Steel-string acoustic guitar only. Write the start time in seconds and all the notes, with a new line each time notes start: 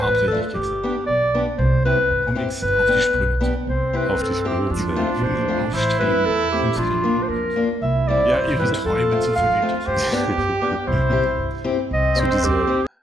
0.32 A3 D4 F4
0.83 B3 D4 G4
1.34 B3 D4 G4
1.85 C4 E4 G4
2.35 C4 E4 G4
2.88 B3 D4 G4
3.41 B3 D4 G4
3.93 C4 E4 G4
4.45 C4 E4 G4
4.96 A3 C4 F4
5.48 A3 C4 F4
6.01 A3 C4 E4
6.52 A3 C4 E4
7.04 A#3 D4 F4
7.56 A#3 D4 F4
8.09 G3 C4 E4
8.60 G3 C4 E4
9.11 A3 C4 F4
9.62 A3 C4 F4
10.12 B3 D4 G4
10.62 B3 D4 G4
11.12 C4 E4 G4
11.64 C4 E4 G4
12.16 C4 D#4 G4
12.67 C4 D#4 G4